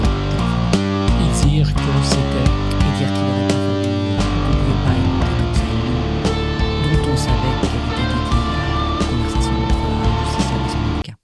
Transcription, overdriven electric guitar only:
\new Staff \with { instrumentName = "Overdriven electric guitar" } { \clef bass \time 4/4 \key d \minor \tempo 4 = 87 <g, d g>8 <bes, f bes>8 <g d' g'>8 <bes, f bes>8 <g, d>8 <cis gis cis'>4 <g, d g>8 | <g d' g'>2 <g, d g>4 <f, c f>8 <bes, f bes>8 | <d, a, d a f'>2~ <d, a, d a f'>8 <d, a, d a f'>8 <d, a, d a f'>4 | <d, a, d a f'>2~ <d, a, d a f'>8 <d, a, d a f'>8 <d, a, d a f'>4 | }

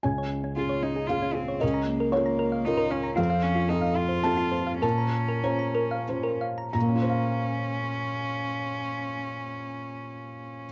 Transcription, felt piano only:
\new Staff \with { instrumentName = "Felt piano" } { \time 3/4 \key bes \minor \tempo 4 = 100 << { aes''2 f''4 | ees''4 des''2 | f''2 a''4 | a''4 bes''4 r4 |
<bes, bes des' f' c'' f'' bes''>2.~ | <bes, bes des' f' c'' f'' bes''>2. | } \\ { des,4 <des' f' aes'>4 <des' f' aes'>4 | des,4 <des' f' bes'>4 <des' f' bes'>4 | f,4 <c' f' a'>4 <c' f' a'>4 | bes,4 <des' f' c''>4 <des' f' c''>4 |
r2. | r2. | } >> }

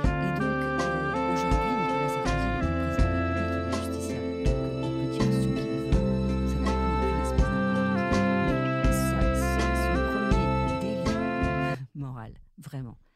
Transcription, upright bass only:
\new Staff \with { instrumentName = "Upright bass" } { \clef bass \time 4/4 \key d \dorian \tempo 4 = 82 d,2 a,,4 a,,8 e,8 | f,2 c,4 c,8 des,8 | c,2 g,4 g,8 c8 | c,2 c,8 f,8 e,8 d,8 | }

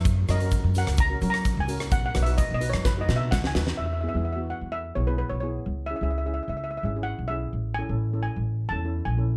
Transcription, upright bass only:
\new Staff \with { instrumentName = "Upright bass" } { \clef bass \time 4/4 \key e \major \tempo 4 = 128 fis,8 fis,8. fis,8 cis,8. fis8. cis,8. | b,,8 b,,8. b,,8 fis,8. b,8 cis,8 dis,8 | e,8. e,4 e,8. b,,8. b,,8. | cis,8. cis,4 cis,8. gis,,8. b,,8. |
a,,8. a,,4 a,,8. e,8. ais,,8. | }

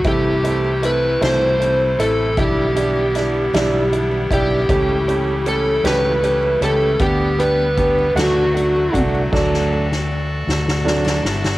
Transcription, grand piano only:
\new Staff \with { instrumentName = "Grand piano" } { \time 6/8 \key d \mixolydian \tempo 4. = 52 <a c' e'>8 <a c' e'>8 <a c' e'>8 <a c' e'>8 <a c' e'>8 <a c' e'>8 | <g d' e'>8 <g d' e'>8 <g d' e'>8 <g d' e'>8 <g d' e'>8 <g d' e'>8 | <a cis' g'>8 <a cis' g'>8 <a cis' g'>8 <a cis' g'>8 <a cis' g'>8 <a cis' g'>8 | <b d' g'>8 <b d' g'>8 <b d' g'>8 <a d' fis'>8 <a d' fis'>8 <a d' fis'>8 |
<fis a d'>8 r4. <fis a d'>8 r8 | }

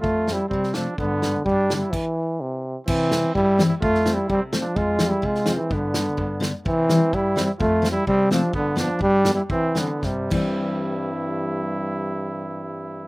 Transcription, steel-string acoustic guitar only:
\new Staff \with { instrumentName = "Steel-string acoustic guitar" } { \clef bass \time 2/4 \key c \major \tempo 4 = 127 << { r8 <f a c'>8 r8 <f a c'>8 | r8 <d g b>8 r8 <d g b>8 | r2 | r8 <e g c'>8 r8 <e g c'>8 |
r8 <f a c'>8 r8 <f a c'>8 | r8 <f aes c'>8 r8 <f aes c'>8 | r8 <d g b>8 r8 <d g b>8 | r8 <e g c'>8 r8 <e g c'>8 |
r8 <f a c'>8 r8 <f a c'>8 | r8 <d g b>8 r8 <d g b>8 | r8 <e g c'>8 r8 <e g c'>8~ | <e g c'>2~ |
<e g c'>2 | } \\ { f,4 c4 | g,4 g,4 | r2 | c4 g,4 |
f,4 c4 | f,4 c4 | g,4 g,4 | c4 g,4 |
f,4 c4 | g,4 g,4 | c4 g,8 r8 | r2 |
r2 | } >> }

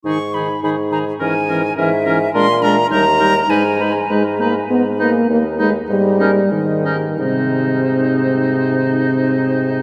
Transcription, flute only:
\new Staff \with { instrumentName = "Flute" } { \time 2/4 \key dis \phrygian \tempo 4 = 100 cis'''8 b''8 b''8 ais''8 | gis''4 e''4 | bis''8 ais''8 ais''4 | gis''4 r4 |
r8 b'16 r8. b'16 r16 | r8 ais'16 r8. ais'16 r16 | bis'2~ | bis'2 | }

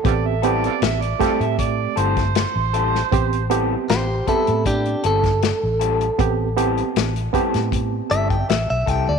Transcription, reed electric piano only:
\new Staff \with { instrumentName = "Reed electric piano" } { \time 4/4 \key a \minor \tempo 4 = 78 <b c' g'>8 <b c' g'>8 r8 <a c' g'>4. r4 | <b c' g'>8 <b c' g'>8 r8 <b c' g'>4. r4 | <b c' g'>8 <b c' g'>8 r8 <b c' g'>4. r4 | }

